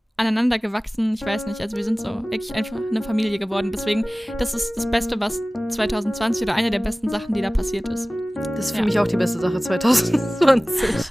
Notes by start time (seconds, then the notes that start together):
1.21 C#4
1.73 A#4
1.99 A#3
2.24 F#4
2.49 C#4
2.75 F#4
3.00 C#4
3.52 F#4
3.77 C#4
4.03 A#4
4.28 C#4
4.53 A#4
4.79 A#3
5.29 F#4
5.55 A#3
5.80 F#4
6.05 C#4
6.30 F#4
6.56 A#3
7.06 D#4
7.32 A#3
7.58 F#4
7.84 A#3
8.10 F#4
8.36 D#2 C#4
8.88 A#1 A#4
9.14 A#3
9.39 D#2 F#4
9.65 C#4
9.90 A#1 F#4
10.17 C#4
10.42 D#2
10.67 F#4
10.92 A#1 C#4